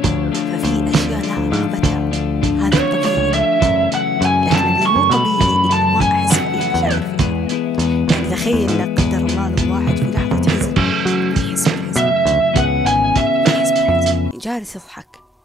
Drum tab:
CC |------------|------------|------------|------------|
HH |x-x-x-x-x-x-|x-x-x-x-x-x-|x-x-x-x-x-x-|x-x-x-x-x-x-|
SD |------o-----|------o-----|------o-----|------o-----|
T1 |------------|------------|------------|------------|
T2 |------------|------------|------------|------------|
FT |------------|------------|------------|------------|
BD |o-----------|o---o-------|o-----------|o---o-------|

CC |------------|------------|x-----------|------------|
HH |x-x-x-x-x-x-|x-x-x-------|--x-x-x-x-x-|x-x-x-x-x-x-|
SD |------o-----|----------o-|------o-----|------o-----|
T1 |------------|------oo----|------------|------------|
T2 |------------|---------o--|------------|------------|
FT |------------|-----------o|------------|------------|
BD |o-----------|o---o---o---|o---o-------|o---o-------|